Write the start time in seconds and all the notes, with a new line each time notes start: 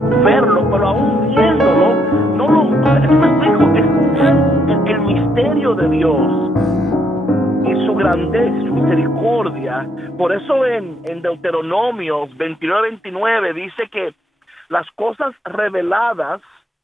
Already playing: A1 C#3
0.11 B3 B4
0.25 G#3 A3 B3 C#4 G#4
0.62 E1
0.98 G#3 A3 B3 C#4
1.36 D#2 A3 A4
1.60 C#4 C#5
1.73 F#3 C#4 D#4
2.12 G#2
2.48 D#3 G#3 A3 C4 D#4 F#4
2.72 C3 C4
2.85 C#2 C#3 C#4
3.09 D#3 D#4
3.22 E3 B3 C#4 D#4 E4
3.46 G#3 G#4
3.59 G#1 G#2 E3 E4
3.96 E3 B3 C#4 D#4
4.20 C#3 C#4
4.32 F2
4.69 F3 G#3 D#4
5.06 A#1
5.43 G#3 A#3 D4
5.80 D#2 D#3
6.17 F#3 C#4 D#4
6.55 A1
6.91 F#3 C#4 D#4
7.28 G#2 C4
7.65 G#3 C4 F#4
8.03 D#2
8.38 G#3 C4 F#4
8.71 C#3
8.75 B3
8.80 D#4 E4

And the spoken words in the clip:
verlo, pero aún viéndolo, no lo, o sea, así me explico, es Amén. tan el, el misterio de Dios. Y su grandeza y su misericordia. Por eso en, en Deuteronomios 29-29 dice que las cosas reveladas,